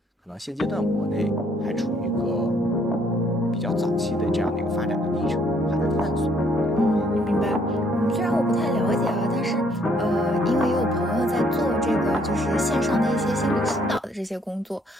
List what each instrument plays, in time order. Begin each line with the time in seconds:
0.60 analog synth pad G#2 C4 A#4, grand piano D#3 G#3 A#3 C4, supersaw synth G#3 G#4 A#4 C5 G5
0.64 grand piano G5
1.11 supersaw synth G#3 G#4 A#4 C5 G5
1.17 grand piano D#3 G#3 A#3 C4
1.21 grand piano G4
1.30 supersaw synth G#3 G#4 A#4 C5 G5
1.39 clap
1.58 supersaw synth G#3 G#4 A#4 C5 G#5
1.77 supersaw synth A#3 A#4 C5 C#5 G#5
1.96 analog synth pad A#2 F3
2.14 grand piano C#3 G#3 A#3 F4, supersaw synth A#3 A#4 C5 C#5 G#5
2.65 supersaw synth A#3 A#4 C5 C#5 G#5
2.71 grand piano C#3 G#3 A#3 F4
2.84 supersaw synth A#3 A#4 C5 C#5 G#5
2.92 clap
3.41 supersaw synth A#3 A#4 C5 C#5 A#5
3.67 analog synth pad F2 D#4, grand piano D#3 G3 G#3 C4, supersaw synth F4 C5 D#5 G5 G#5
3.72 grand piano F4
4.18 supersaw synth F4 C5 D#5 G5 G#5
4.25 grand piano D#3 G3 G#3 C4
4.29 grand piano F4
4.38 supersaw synth F4 C5 D#5 G5 G#5
4.46 clap
4.66 supersaw synth F4 C5 D#5 G5 G#5
4.85 supersaw synth F4 C5 D#5 G5 G#5
5.21 analog synth pad D#2 D#3 C#4 G#4, grand piano D#3 G#3 A#3 C#4, supersaw synth D#4 A#4 C#5 F5 G#5
5.25 grand piano F4
5.72 supersaw synth D#4 A#4 C#5 F5 G#5
5.79 grand piano D#3 G#3 A#3 C#4 F4
5.91 supersaw synth D#4 A#4 C#5 F5 G#5
6.00 clap
6.38 grand piano D#3 G#3 A#3 C#4 F4, supersaw synth D#4 A#4 C#5 F5 G#5
6.57 grand piano D#3 G#3 A#3 C#4 F4, supersaw synth D#4 A#4 C#5 F5 G#5
6.75 analog synth pad G#2 C4 A#4, grand piano D#3 G#3 A#3 C4 G5, supersaw synth G#3 G#4 A#4 C5 G5
7.26 supersaw synth G#3 G#4 A#4 C5 G5
7.33 grand piano D#3 G#3 A#3 C4 G4
7.46 supersaw synth G#3 G#4 A#4 C5 G5
7.54 clap
7.73 supersaw synth G#3 G#4 A#4 C5 G#5
7.92 supersaw synth A#3 A#4 C5 C#5 G#5
8.12 analog synth pad A#2 F3
8.29 grand piano C#3 G#3 A#3 F4, supersaw synth A#3 A#4 C5 C#5 G#5
8.80 supersaw synth A#3 A#4 C5 C#5 G#5
8.87 grand piano C#3 G#3 A#3
8.91 grand piano F4
8.99 supersaw synth A#3 A#4 C5 C#5 G#5
9.08 clap
9.57 supersaw synth A#3 A#4 C5 C#5 A#5
9.83 analog synth pad F2 D#4, grand piano D#3 G3 G#3 C4, supersaw synth F4 C5 D#5 G5 G#5
9.87 grand piano F4
10.34 supersaw synth F4 C5 D#5 G5 G#5
10.41 grand piano D#3 G3 G#3 C4 F4
10.53 supersaw synth F4 C5 D#5 G5 G#5
10.62 clap
10.81 supersaw synth F4 C5 D#5 G5 G#5
11.00 supersaw synth F4 C5 D#5 G5 G#5
11.37 analog synth pad D#2 D#3 C#4, grand piano D#3 G#3 A#3 C#4 F4, supersaw synth D#4 A#4 C#5 F5 G#5
11.88 supersaw synth D#4 A#4 C#5 F5 G#5
11.94 grand piano D#3 G#3 A#3 C#4 F4
12.07 supersaw synth D#4 A#4 C#5 F5 G#5
12.16 clap
12.53 grand piano D#3 G#3 A#3 C#4 F4, supersaw synth D#4 A#4 C#5 F5 G#5
12.72 grand piano D#3 G#3 A#3 C#4 F4, supersaw synth D#4 A#4 C#5 F5 G#5
12.91 analog synth pad G#2 C4 A#4, grand piano D#3 G#3 A#3 C4 G5, supersaw synth G#3 G#4 A#4 C5 G5, closed hi-hat
13.12 closed hi-hat
13.22 closed hi-hat
13.31 closed hi-hat
13.41 supersaw synth G#3 G#4 A#4 C5 G5
13.48 grand piano D#3 G#3 A#3 C4, closed hi-hat
13.52 grand piano G4
13.61 supersaw synth G#3 G#4 A#4 C5 G5
13.69 clap, closed hi-hat
13.89 supersaw synth G#3 G#4 A#4 C5 G#5, closed hi-hat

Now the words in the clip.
可能现阶段国内还处于一个比较早期的这样的一个发展的历程，还在探索。嗯，明白。嗯，虽然我不太了解啊，但是呃，因为也有朋友在做这个，就是线上的一些心理疏导的这些工作。